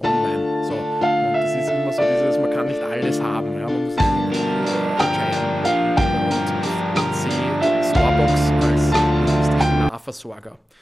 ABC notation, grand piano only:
X:1
M:6/8
L:1/8
Q:3/8=61
K:Dm
V:1 name="Grand piano"
a3 f e e | d4- d z | a3 g2 f | g4 z e |
f3 a2 g |]